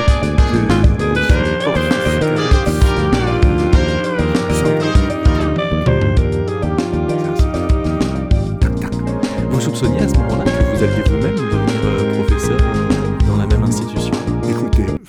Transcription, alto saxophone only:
0.00 0.38 D5 loud
0.70 0.83 F4 medium
1.00 1.14 G#4 medium
1.16 1.29 B4 loud
1.30 1.62 C5 loud
1.61 1.78 D5 loud
1.76 2.23 C5 loud
2.22 2.39 A#4 loud
2.37 2.55 G#4 medium
2.53 3.16 G4 loud
3.14 3.77 F4 loud
3.75 4.08 C5 loud
4.06 4.84 A#4 loud
4.82 5.57 D#4 medium
5.58 5.89 D5 loud
5.88 6.18 C5 loud
6.18 6.50 A#4 medium
6.48 6.65 G#4 medium
6.63 6.80 G4 medium
6.78 7.41 F4 medium
7.40 8.31 D#4 medium
10.46 10.79 C#5 medium
10.78 11.10 C5 medium
11.08 11.41 A#4 medium
11.39 11.56 G#4 medium
11.55 11.69 G4 medium
11.70 12.26 A#4 medium
12.31 13.17 G#4 medium

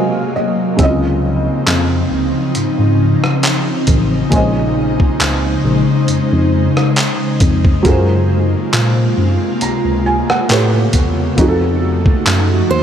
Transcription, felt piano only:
0.00 0.79 G#3 medium
0.00 0.79 F#4 medium
0.00 0.80 A#4 medium
0.00 0.80 C5 medium
0.00 0.32 D#5 medium
0.00 0.81 F5 medium
0.00 0.81 G#5 medium
0.36 0.77 D#5 medium
0.77 4.27 C#3 medium
0.77 4.28 C4 medium
0.81 0.87 E4 medium
0.81 4.30 D#5 medium
0.87 4.32 F4 medium
4.29 7.80 A#2 medium
4.29 7.81 G#3 medium
4.29 7.81 C#4 medium
4.34 7.82 C5 medium
4.34 7.83 D#5 medium
7.83 10.45 F#3 medium
7.83 10.45 F4 medium
7.83 10.46 G#4 medium
7.87 10.47 A#4 medium
7.87 10.48 C5 medium
9.62 10.04 A#5 medium
10.06 10.29 G#5 medium
10.30 10.72 F#5 medium
10.49 11.37 A3 medium
10.49 11.38 G4 medium
10.49 11.38 B4 medium
10.49 11.39 C#5 medium
11.35 12.83 F3 medium
11.35 12.83 D#4 medium
11.39 12.83 F#4 medium
11.39 11.47 G#4 medium
11.48 12.83 A4 medium

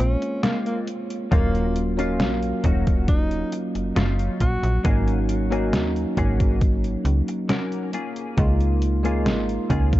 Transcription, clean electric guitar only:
0.22 muted clean electric guitar stroke soft
0.43 0.88 G#3 medium
0.43 0.88 A#3 medium
0.43 0.88 C4 medium
0.43 0.88 F4 loud
1.31 1.65 F#3 loud
1.31 1.65 C#4 loud
1.31 1.65 D#4 loud
1.31 1.65 F4 loud
1.99 2.31 F#3 medium
1.99 2.31 C#4 medium
1.99 2.31 D#4 medium
1.99 2.31 F4 loud
2.64 3.08 F#3 medium
2.64 3.08 C#4 medium
2.64 3.08 D#4 medium
2.64 3.08 F#4 medium
3.52 muted clean electric guitar stroke soft
3.75 muted clean electric guitar stroke soft
3.96 4.41 F#3 medium
3.96 4.40 C#4 medium
3.96 4.41 D#4 medium
3.96 4.41 F4 loud
4.84 5.18 A#3 loud
4.84 5.18 C#4 loud
4.84 5.18 F#4 loud
4.84 5.18 G#4 loud
5.51 5.84 A#3 medium
5.51 5.84 C#4 medium
5.51 5.84 F#4 medium
5.51 5.84 G#4 loud
6.17 6.61 A#3 medium
6.17 6.61 C#4 medium
6.17 6.61 F#4 medium
6.17 6.61 G#4 loud
7.05 muted clean electric guitar stroke soft
7.29 muted clean electric guitar stroke soft
7.49 7.92 A#3 loud
7.49 7.93 C#4 medium
7.49 7.94 F#4 medium
7.49 7.94 A#4 loud
7.94 8.82 A#3 medium
7.94 8.82 C#4 medium
7.94 8.82 F4 medium
7.94 8.82 G#4 loud
9.04 9.37 A#3 medium
9.04 9.37 C#4 medium
9.04 9.37 F4 medium
9.04 9.37 G#4 loud
9.70 9.99 A#3 medium
9.70 9.99 C#4 medium
9.70 9.99 F4 medium
9.70 9.99 G#4 medium

